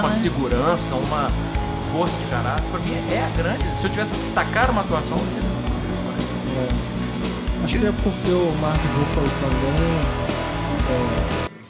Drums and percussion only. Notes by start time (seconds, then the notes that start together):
0.26 open hi-hat
0.51 kick, open hi-hat
0.77 open hi-hat
1.03 snare, open hi-hat
1.29 kick, open hi-hat
1.55 kick, open hi-hat
1.82 open hi-hat
2.06 snare, open hi-hat
2.32 open hi-hat
2.45 snare
2.58 kick, open hi-hat
2.84 open hi-hat
3.09 snare, open hi-hat
3.35 kick, open hi-hat
3.60 kick, open hi-hat
3.86 open hi-hat
4.12 snare, open hi-hat
4.38 open hi-hat
4.64 kick, open hi-hat
4.90 open hi-hat
5.04 snare
5.16 snare, open hi-hat
5.41 kick, open hi-hat
5.67 kick, open hi-hat
5.94 open hi-hat
6.19 snare, open hi-hat
6.45 open hi-hat
6.70 kick, open hi-hat
6.96 open hi-hat
7.10 snare
7.23 snare, open hi-hat
7.47 kick, open hi-hat
7.73 kick, open hi-hat
7.99 kick, open hi-hat
8.24 snare, open hi-hat
8.49 open hi-hat
8.63 snare
8.75 kick, crash
9.01 open hi-hat
9.14 kick
9.26 snare, open hi-hat, tambourine
9.52 kick, open hi-hat
9.77 kick, open hi-hat
9.91 snare
10.03 kick, open hi-hat
10.27 snare, open hi-hat, tambourine
10.54 open hi-hat
10.80 kick, open hi-hat
11.06 open hi-hat
11.18 kick
11.29 snare, open hi-hat, tambourine